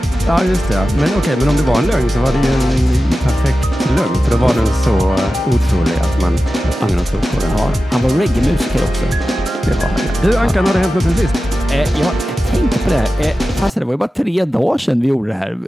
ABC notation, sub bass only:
X:1
M:4/4
L:1/16
Q:1/4=175
K:Cm
V:1 name="Sub bass" clef=bass
G,,,3 G,,, z G,,,2 G,,,3 G,,, z2 G,,, z2 | G,,,3 G,,, z G,,,2 G,,,3 D,,,3 G,,,3 | C,,3 C,, z C,,2 C,,3 C,, z2 C,, z2 | C,,3 C,, z C,,2 C,,3 C,, z2 C,, z2 |
C,,3 C,, z C,,2 C,,3 C,, z2 C,, z2 | F,,,3 F,,, z F,,,2 F,,,3 F,,, z2 F,,, z2 | F,,,3 F,,, z F,,,2 F,,,3 F,,, z2 F,,, z2 | F,,,3 F,,, z F,,,2 G,,,3 G,,, z2 G,,, z2 |
G,,,3 G,,, z G,,,2 G,,,3 G,,, z2 G,,, z2 | G,,,3 G,,, z G,,,2 G,,,3 D,,,3 G,,,3 |]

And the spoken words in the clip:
Ja, just det. Men okej, men om det var en lögn så var det ju en perfekt lögn, för då var den så otrolig att man var tvungen att tro på den Ja, nästan. han var reggae-musiker också. Det var han, ja. Du, Ankan, har det hänt något sen sist? Eh, ja, jag tänkte på det här. Eh, fast det var ju bara tre dagar sedan vi gjorde det här.